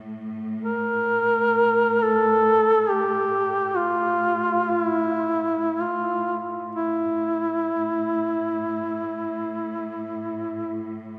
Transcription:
Already playing: A2
0.64 A#4
2.02 A4
2.89 G4
3.75 F4
4.70 F4
4.83 E4
5.81 F4
6.76 E4
7.10 A2

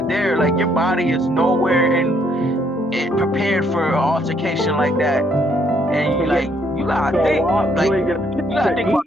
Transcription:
Already playing: B2 G3 E4 G4 B4
0.08 G3
0.23 G4
0.38 F2 A4
0.56 C4
0.73 A3
0.89 F4
1.05 C3
1.21 C4
1.37 A3 B4
1.54 F4
1.70 C3 C5
1.88 C4
2.05 A3
2.22 F4
2.41 C3
2.58 C4
2.77 A3
2.95 F4
3.11 G2 G4
3.32 C4
3.50 G3
3.68 E4
3.88 E3
4.05 C4
4.24 G3
4.42 E4
4.59 G2 A4
4.78 B3 B4
4.96 G3 C5
5.14 D4 D5
5.31 D3 E5
5.50 B3 F5
5.69 G3 E5
5.88 D4 D5
6.06 C2 C5
6.26 C4
6.44 G3
6.62 E4
6.79 G2
6.97 C4
7.14 G3 D5
7.31 E4
7.48 G2 E5
7.67 C4
7.84 G3
8.01 E4
8.18 G2
8.35 C4
8.52 G3 F5
8.69 E4
8.84 B1 E5

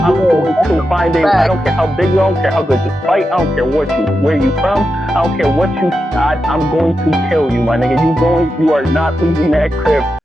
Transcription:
Already playing: A1 G2 B3 E4 G4 B4 C5 E5 G5
0.14 B4 C5 E5
0.30 B3 E4 G4 G5
0.44 B4 C5 E5 F#5
0.63 D2 D3 A3 C4 D4 F#4 A4 C5 F#5
0.97 A3 C4 D4 F#4 A4 C5 F#5 A5
1.13 D4 A4 C5 F#5
1.33 A1
1.50 A3 C4 A4 C5 F#5
1.65 G#1 D4 A4 C5 F#5 G5
1.82 A4 C5 F#5
2.00 G1 G3 D4 E4 G4 B4 D5
2.19 D4 E4 B4
2.35 E4 G4 B4 D5 F#5
2.51 E4 G4 B4 D5 E5
2.69 G1 D3 D4 E4 G4 B4 D5 G5
2.89 G4 B4 D5
3.02 D4 E4 B4 E5
3.20 G4 B4 D5
3.37 G1 G3 C4 E4 G4 B4 C5 E5
3.72 G4 B4 C5 E5
3.86 C4 E4 G4 B4 C5 E5
4.06 G2 G3
4.26 B4 C5 E5
4.39 G#1 C4 E4 G4 B4 C5 E5
4.55 B4 C5 E5 G5
4.74 A1 A2 G3 C4 E4 A4 C5 E5 G5 A5
5.08 A4 C5 E5 G5
5.22 G3 C4 E4 A4 C5 E5 G5
5.43 A1 E3 A4 C5 E5 G5
5.61 G3 C4 E4 C5 E5 G5
5.77 G5
5.92 C5 E5 F#5 G5
6.11 B1 B2 F#3 B3 D#4 F#4 B4 D#5 F#5
6.44 F#3 B3 D#4 F#4 B4 D#5 F#5 A5
6.60 F#4 B4 D#5 F#5
6.79 F#2
6.97 F#3 B3 D#4 B4 D#5 F#5
7.13 F#2 F#4 B4 D#5 F#5 G5
7.30 B4 D#5 F#5
7.49 B1 B2 B4 D#5
7.66 F#3 B3 D#4
7.81 F#4 B4 D#5 F#5
7.97 F#4 B4 D#5 F#5 A5
8.16 B1 F#2 F#3 B3 D#4 F#4 B4 D#5 F#5 B5
8.36 B4 D#5 F#5
8.49 F#3 B3 D#4
8.67 B4 D#5 F#5
8.84 E2 E3 B3 D4 E4 G4 B4 D5
9.18 B3 D4 E4 G4 B4 D5
9.35 E4 G4 B4 D5
9.53 B1
9.71 B3 D4 G4 B4 D5
9.85 A#1 E4 G4 B4 D5 A5
10.00 D5 G5
10.04 G4 B4

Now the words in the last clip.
I'm going to find a. I don't care how big you. Are. I don't care how good you fight. I don't care what you, where you from. I don't care what you. I, I'm going to kill you, my nigga. You going? You are not leaving that crib